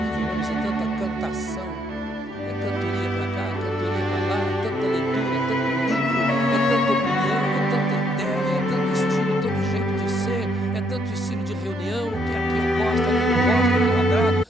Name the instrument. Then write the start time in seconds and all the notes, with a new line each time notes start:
cello
Already playing: D2 A3 D4 F#4
1.05 F#4
1.47 E4
1.90 D4
2.32 G2 B3 D4 G4
2.76 E4
3.54 D4 F#4 A4
3.95 G4
4.72 C3 C4 E4 A4
5.13 B4
5.89 C#3 A#3 C#4 E5
6.29 C#5
7.04 D3 G3 B3 F#4
7.43 G4
8.20 D3 F#3 C4 C5
8.61 A4
9.48 G2 G3 B3 G4
10.84 B3
11.27 C4
11.69 D4
12.06 A4
12.11 E2 E3 B3 G4
12.52 E3
12.92 E3 A4
13.32 F#2 D#3 B4
13.75 D#3 A4
14.17 D#3